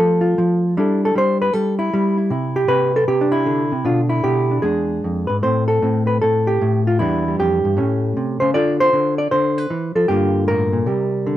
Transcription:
0.00 0.37 F3 medium
0.00 0.75 A3 soft
0.00 0.75 C4 soft
0.00 0.21 G4 soft
0.00 0.63 A4 medium
0.21 0.75 F4 medium
0.38 0.75 F3 medium
0.77 1.15 G3 medium
0.77 2.33 D4 soft
0.77 1.78 E4 soft
0.77 1.03 A4 soft
1.05 1.17 A4 medium
1.15 1.54 G3 medium
1.15 1.41 C5 loud
1.42 1.53 B4 medium
1.53 1.92 G3 medium
1.53 1.78 A4 loud
1.79 2.16 E4 medium
1.94 2.30 G3 medium
2.18 2.29 E4 soft
2.30 2.67 C3 medium
2.30 2.68 E4 soft
2.56 2.94 G4 loud
2.68 3.07 C3 medium
2.68 3.31 B4 loud
2.96 3.08 A4 medium
3.08 3.71 C3 medium
3.08 3.62 G4 medium
3.21 3.70 D4 medium
3.32 3.84 E4 medium
3.46 3.71 D3 medium
3.72 3.85 C3 medium
3.85 4.23 B2 medium
3.85 4.63 D3 soft
3.85 4.50 D4 soft
3.85 4.00 F4 medium
4.09 4.63 E4 medium
4.24 4.61 B2 medium
4.24 4.62 G4 loud
4.51 4.62 D4 soft
4.62 5.03 E2 medium
4.62 5.41 G#3 soft
4.62 5.42 D4 soft
4.62 5.42 G#4 medium
5.04 5.29 F2 medium
5.27 5.43 G#2 medium
5.27 5.36 B4 medium
5.43 5.81 A2 medium
5.43 6.98 A3 soft
5.43 5.82 C4 soft
5.43 5.67 C5 medium
5.68 6.07 A4 medium
5.82 6.22 A2 medium
5.82 6.99 C4 soft
6.07 6.21 B4 medium
6.22 6.60 A2 medium
6.22 6.86 A4 medium
6.47 6.86 G4 medium
6.61 7.00 A2 medium
6.87 7.00 F4 medium
6.99 7.39 E2 medium
6.99 7.76 E3 soft
6.99 7.26 G3 soft
6.99 7.76 D4 medium
6.99 7.38 E4 medium
7.28 7.78 G3 soft
7.39 7.64 F2 medium
7.39 8.40 G4 medium
7.65 7.78 G2 medium
7.77 8.16 A2 medium
7.77 8.54 A3 soft
7.77 8.53 C#4 soft
8.17 8.41 C3 medium
8.40 8.54 C#3 medium
8.40 8.54 C5 medium
8.54 8.92 D3 medium
8.54 10.07 F4 medium
8.54 9.58 A4 medium
8.54 8.79 D5 loud
8.80 9.18 C5 loud
8.93 9.30 D3 medium
9.18 9.31 D5 medium
9.31 9.70 D3 medium
9.31 9.95 C5 loud
9.58 9.95 B4 loud
9.70 9.95 E3 medium
9.95 10.09 F3 medium
9.95 10.09 A4 medium
10.08 10.85 G2 medium
10.08 10.87 D3 medium
10.08 10.86 A#3 soft
10.08 10.86 F4 medium
10.08 10.47 G4 medium
10.47 10.72 A2 medium
10.47 11.37 A#4 loud
10.73 10.86 A#2 medium
10.86 11.37 C3 medium
10.86 11.37 G3 soft
10.86 11.37 G4 soft
11.27 11.37 D3 medium

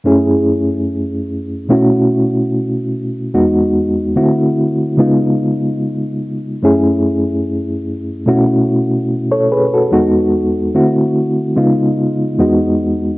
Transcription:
0.04 1.66 F#2 medium
0.04 1.67 A3 medium
0.04 1.67 C#4 medium
0.04 1.67 E4 medium
0.04 1.68 G#4 medium
1.69 3.31 B2 medium
1.69 3.31 A3 medium
1.69 3.31 C#4 medium
1.69 3.31 E4 medium
1.69 3.32 F#4 medium
3.34 4.16 E2 medium
3.34 4.17 G#3 medium
3.34 4.17 B3 medium
3.34 4.17 D#4 medium
3.34 4.16 F#4 medium
4.16 4.98 D3 medium
4.16 4.99 A3 medium
4.16 4.99 C4 medium
4.16 4.99 E4 medium
4.16 4.99 F#4 medium
4.97 6.59 C#3 medium
4.97 6.60 G#3 medium
4.97 6.60 B3 medium
4.97 6.60 D#4 medium
4.97 6.61 F4 medium
6.62 8.24 F#2 medium
6.62 8.24 A3 medium
6.62 8.25 C#4 medium
6.62 8.26 E4 medium
6.62 8.26 G#4 medium
8.26 9.88 B2 medium
8.26 9.89 A3 medium
8.26 9.89 C#4 medium
8.26 9.89 E4 medium
8.26 9.09 F#4 medium
9.31 9.50 A4 soft
9.31 9.50 C#5 medium
9.52 9.73 G#4 medium
9.52 9.73 B4 medium
9.74 9.92 F#4 soft
9.74 10.13 A4 medium
9.91 10.74 E2 medium
9.91 10.74 G#3 medium
9.91 10.75 B3 medium
9.91 10.75 D#4 medium
9.91 10.74 F#4 medium
10.74 11.57 D3 medium
10.74 11.57 A3 medium
10.74 11.57 C4 medium
10.74 11.58 E4 medium
10.74 11.58 F#4 medium
11.56 12.39 C#3 medium
11.56 12.38 G#3 medium
11.56 12.38 B3 medium
11.56 12.39 D#4 medium
11.56 12.40 F4 medium
12.39 13.18 E2 medium
12.39 13.18 G#3 medium
12.39 13.18 B3 medium
12.39 13.18 D#4 medium
12.39 13.18 F#4 medium

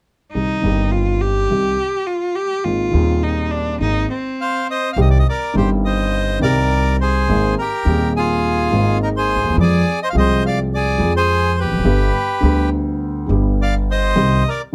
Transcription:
0.33 0.59 C2 soft
0.33 0.59 C3 soft
0.33 0.59 D#3 soft
0.33 0.59 G3 soft
0.33 0.59 C4 soft
0.33 0.93 D#4 medium
0.33 0.59 G4 soft
0.62 1.46 G1 medium
0.62 1.46 G1 soft
0.62 1.46 G2 medium
0.62 1.45 D#3 soft
0.62 1.46 G3 soft
0.62 1.46 C4 soft
0.62 1.47 G4 medium
0.92 1.23 F4 medium
1.21 2.08 G4 medium
1.50 1.74 C2 soft
1.50 1.75 C2 soft
1.50 1.75 C3 soft
1.50 1.75 D#3 soft
1.50 1.75 G3 soft
1.50 1.75 C4 soft
1.50 1.75 G4 soft
2.07 2.37 F4 medium
2.36 2.66 G4 medium
2.65 2.89 G#1 soft
2.65 2.89 G#2 soft
2.65 2.89 D#3 soft
2.65 2.89 A#3 soft
2.65 2.89 C4 soft
2.65 3.24 F4 medium
2.65 2.89 G#4 soft
2.91 3.76 D#1 medium
2.91 3.76 D#2 medium
2.91 3.74 D#3 medium
2.91 3.75 A#3 soft
2.91 3.76 C4 soft
2.95 3.77 G#4 medium
3.23 3.53 D#4 medium
3.51 3.80 D4 medium
3.80 4.04 G#1 soft
3.80 4.05 G#1 soft
3.80 4.05 G#2 soft
3.80 4.05 D#3 soft
3.80 4.05 A#3 soft
3.80 4.05 C4 soft
3.80 4.08 D#4 medium
3.80 4.05 G#4 soft
4.10 4.94 C4 medium
4.41 4.68 C5 medium
4.41 4.67 F5 medium
4.71 4.90 C5 medium
4.71 4.91 D#5 medium
4.93 5.21 C2 medium
4.93 5.00 F5 medium
4.97 5.22 C2 medium
4.97 5.22 C3 medium
4.97 5.22 D#3 soft
4.97 5.22 G3 soft
4.97 5.22 C4 soft
4.97 5.22 G4 medium
5.01 5.09 D#5 medium
5.10 5.18 D5 medium
5.19 5.27 D#5 medium
5.29 5.55 A#4 medium
5.29 5.55 D5 medium
5.54 6.38 G1 medium
5.54 6.38 G2 medium
5.54 6.37 D#3 medium
5.54 6.38 G3 soft
5.54 6.39 C4 medium
5.54 6.39 G4 medium
5.54 5.70 G4 soft
5.54 5.70 C5 medium
5.85 6.40 C5 medium
5.85 6.39 D#5 medium
6.40 7.24 C2 medium
6.40 7.24 C3 medium
6.40 7.23 D#3 medium
6.40 7.24 G3 soft
6.40 7.25 C4 soft
6.40 6.96 D5 medium
6.44 7.25 G4 medium
6.44 6.97 A#4 medium
7.01 7.55 G#4 medium
7.01 7.54 C5 medium
7.28 7.53 G#1 medium
7.28 7.54 G#2 medium
7.28 7.53 D#3 medium
7.28 7.53 A#3 soft
7.28 7.53 C4 medium
7.28 7.54 G#4 medium
7.58 8.13 G4 medium
7.58 8.12 A#4 medium
7.85 8.68 D#1 medium
7.85 8.68 D#2 medium
7.85 8.67 D#3 medium
7.85 8.68 A#3 soft
7.85 8.69 C4 soft
7.89 8.70 G#4 medium
8.16 8.99 F4 medium
8.16 8.97 G#4 medium
8.71 9.35 G#1 medium
8.71 9.54 G#1 medium
8.71 9.54 G#2 medium
8.71 9.53 D#3 soft
8.71 9.53 A#3 soft
8.71 9.54 C4 soft
8.71 9.55 G#4 medium
9.03 9.10 D#4 soft
9.03 9.09 A#4 medium
9.17 9.57 G#4 medium
9.17 9.56 C5 medium
9.36 9.43 D2 soft
9.44 9.49 D#2 soft
9.44 9.51 D#2 soft
9.50 9.56 E2 medium
9.50 9.58 E2 medium
9.57 9.81 F2 medium
9.57 9.82 F2 medium
9.57 9.82 F3 medium
9.57 9.82 G#3 medium
9.57 9.82 C4 soft
9.57 9.82 G#4 medium
9.57 9.99 D5 medium
9.62 10.00 G#4 medium
10.03 10.09 C5 medium
10.03 10.08 D#5 medium
10.10 10.95 F3 medium
10.10 10.16 F5 medium
10.14 10.96 C2 medium
10.14 10.96 C3 medium
10.14 10.96 G#3 soft
10.14 10.96 C4 medium
10.14 10.97 G#4 medium
10.14 10.43 D#5 medium
10.19 10.44 C5 medium
10.46 10.60 D5 medium
10.46 10.58 F5 medium
10.74 11.14 G#4 medium
10.74 11.13 D5 medium
10.98 11.63 F2 medium
10.98 11.70 F2 medium
10.98 10.99 F3 medium
10.98 11.82 F3 medium
10.98 11.81 G#3 soft
10.98 11.82 C4 soft
11.02 11.83 G#4 medium
11.16 11.56 G#4 medium
11.16 11.60 C5 medium
11.59 12.70 G4 medium
11.59 12.69 B4 medium
11.64 11.70 E1 soft
11.64 11.72 E2 soft
11.71 11.78 F1 soft
11.71 11.78 F2 soft
11.77 11.84 F#1 medium
11.77 11.85 F#2 medium
11.85 12.09 G1 medium
11.85 12.09 G2 medium
11.85 12.09 D3 medium
11.85 12.10 G3 medium
11.85 12.10 B3 soft
11.85 12.10 G4 medium
12.41 13.25 D2 medium
12.41 13.25 D3 medium
12.41 13.25 G3 soft
12.41 13.26 B3 soft
12.41 13.26 G4 medium
13.27 14.12 G1 medium
13.27 14.12 G2 medium
13.27 14.11 D3 soft
13.27 14.12 G3 soft
13.27 14.13 B3 soft
13.31 14.13 G4 medium
13.62 13.74 D5 medium
13.62 13.75 F5 medium
13.91 14.43 C5 medium
13.91 14.49 D#5 medium
14.16 14.41 C2 medium
14.16 14.41 C3 medium
14.16 14.41 D#3 medium
14.16 14.41 G3 medium
14.16 14.41 C4 soft
14.16 14.41 G4 medium
14.49 14.61 A#4 medium
14.49 14.62 D5 medium

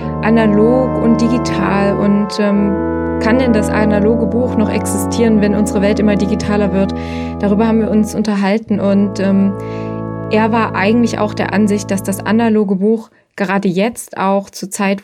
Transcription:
0.01 2.26 D#2 medium
0.01 2.56 F#3 medium
0.01 1.28 D#4 loud
0.01 3.43 A4 medium
0.01 2.51 C5 medium
1.27 1.71 E4 medium
1.69 2.12 F#4 medium
2.54 4.33 E2 medium
2.54 8.21 E3 medium
2.54 3.42 E4 medium
2.54 3.99 B4 medium
3.40 4.32 D4 medium
3.40 4.02 G#4 medium
4.31 5.28 F#2 medium
4.31 5.26 C#4 medium
4.31 5.23 F#4 medium
4.31 5.30 A4 medium
5.26 8.21 E2 medium
5.26 6.30 C#4 medium
5.26 8.18 G#4 soft
5.26 8.22 D5 medium
6.29 7.41 B3 medium
7.42 8.49 G#3 medium
8.66 12.47 A1 medium
8.66 12.48 E3 medium
8.66 12.47 A3 medium
8.66 12.47 A4 soft
8.66 12.48 C#5 medium

